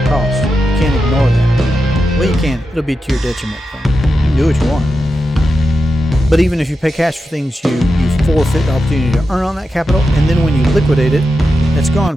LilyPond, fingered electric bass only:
\new Staff \with { instrumentName = "Fingered electric bass" } { \clef bass \time 4/4 \key c \minor \tempo 4 = 80 c,,8 g,,8 c,,8 bes,,8 c,,8 f,,8 r4 | r4 c,,16 d,,4.~ d,,16 ees,,4 | c,,8 r4. r16 f,,8 ees,,16 c,,4 | r4 c,,16 d,,4.~ d,,16 ees,,4 | }